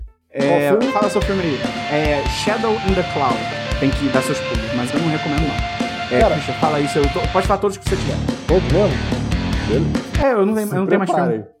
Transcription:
0.40 snare
0.81 C5, snare
1.02 snare
1.22 D2 D5, kick, open hi-hat
1.43 A2
1.63 D3 F5, snare, open hi-hat
1.76 snare
1.85 A3
2.04 A2 F4 A5, kick, open hi-hat
2.26 D3, kick
2.47 A3 G5, snare, open hi-hat
2.59 snare
2.67 D3 F4
2.88 D2 F5, kick, open hi-hat
3.09 A2
3.29 D3, snare, open hi-hat
3.41 snare
3.51 A3 D5
3.65 C5
3.71 A2 F4 D5, kick, open hi-hat
3.92 D3, kick
4.13 A3 C5, snare, open hi-hat
4.25 snare
4.34 D3 F4
4.54 D2 D5, kick, open hi-hat
4.75 A2
4.96 D3 F5, snare, open hi-hat
5.17 A3 F5
5.38 A2 F4, kick, open hi-hat
5.58 D3, kick
5.80 A3, snare, open hi-hat
6.00 D3 F4
6.20 D2, kick, open hi-hat
6.42 A2
6.62 D3, snare, open hi-hat
6.73 snare
6.84 A3
7.04 A2 F4, kick, open hi-hat
7.24 D3, kick
7.45 kick, crash
7.87 D1 D2, kick, crash
8.07 D1 D2, snare, crash
8.28 snare, crash
8.49 A1 A2, kick, crash
8.70 C2 C3, kick, crash
8.90 D1 D2, crash
9.11 D1 D2, snare, crash
9.31 F1 F2, kick, crash
9.52 D1 D2, kick, crash
9.73 D1 D2, crash
9.94 snare, crash
10.15 A1 A2, kick, crash

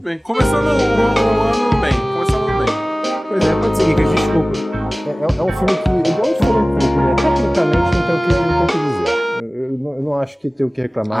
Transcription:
0.35 A4
0.39 G#1 G#3 A#3 C4 D#4 G4 A#4, kick, closed hi-hat
0.61 cross-stick
0.77 G#3 C4 D#4 G4 A#4, muted clean electric guitar stroke, closed hi-hat
0.95 G#3 A#3 C4 D#4 G4 A#4 G5
1.15 A#3 C4 G4 G#4, cross-stick, closed hi-hat
1.53 muted clean electric guitar stroke, muted fingered electric bass stroke, closed hi-hat
1.72 C2 A#3 C4 G4, kick
1.91 G4, muted clean electric guitar stroke, kick, closed hi-hat
2.10 muted clean electric guitar stroke
2.29 muted fingered electric bass stroke, kick, closed hi-hat
2.47 A#1 A#3 C4 G4
2.66 D#4, muted clean electric guitar stroke, cross-stick, closed hi-hat
3.03 A#3 C4 G4, closed hi-hat
3.23 D#4, muted clean electric guitar stroke
3.39 G#1 G#3 A3 C4 D#4 F#4 A4, closed hi-hat
3.61 cross-stick
3.77 G#3 C4 D#4 F#4, muted clean electric guitar stroke, closed hi-hat
3.81 A4
3.95 G#3 C4 D#4 F#4 A4, kick
3.99 A3
4.16 A3 C4 F#4, cross-stick, closed hi-hat
4.54 muted clean electric guitar stroke, closed hi-hat
4.72 A1 A3 C4 F#4
4.91 muted clean electric guitar stroke, closed hi-hat
5.10 muted clean electric guitar stroke
5.29 muted fingered electric bass stroke, kick, closed hi-hat
5.48 G#1 A3 C4 F#4
5.67 D#5, muted clean electric guitar stroke, cross-stick, closed hi-hat
5.86 F#5, kick
6.04 A3 C4 F#4 D#5, closed hi-hat
6.22 C5, muted clean electric guitar stroke, closed hi-hat
6.39 C#2 G#3 A#3 C#4 F4 A#4, kick, closed hi-hat
6.77 G#3 A#3 C#4 F4 A#4, muted clean electric guitar stroke, closed hi-hat
6.97 G#3 A#3 C#4 F4 A#4
7.17 C#4 F4 A#4, cross-stick, closed hi-hat
7.36 closed hi-hat
7.54 F4, muted clean electric guitar stroke, muted fingered electric bass stroke, closed hi-hat
7.73 F2 C#4 F4 A#4, kick
7.92 muted clean electric guitar stroke, kick, closed hi-hat
8.12 muted clean electric guitar stroke
8.30 C#4 F4 A#4, muted fingered electric bass stroke, kick, closed hi-hat
8.49 D#2 C#4 F4 A#4
8.67 G#4, muted clean electric guitar stroke, cross-stick, closed hi-hat
9.05 C#4 F4 A#4, closed hi-hat
9.24 muted clean electric guitar stroke

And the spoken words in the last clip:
Bem, começando o, o ano bem. Começando o ano bem. Pois é, pode seguir, desculpa. É, é- é um filme que, igual a gente falou em Coco, né? Tecnicamente não tem o que, não tem o que dizer. Eu, eu não, eu não acho que tem o que reclamar.